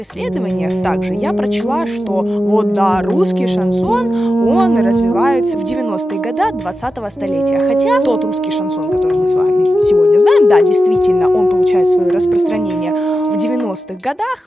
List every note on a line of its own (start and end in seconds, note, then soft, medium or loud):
0.16 1.16 F#3 soft
1.14 1.63 G#3 soft
1.61 2.07 A#3 soft
2.06 2.97 G#3 soft
2.96 3.87 F#3 soft
3.87 5.14 A#3 soft
5.13 5.53 F4 soft
5.51 6.78 D#4 soft
7.18 8.06 C#4 medium
8.05 8.91 D#4 soft
8.89 9.76 F#4 medium
9.75 10.64 G#4 medium
10.63 11.98 F#4 medium
11.96 12.47 F4 soft
12.45 13.87 D#4 medium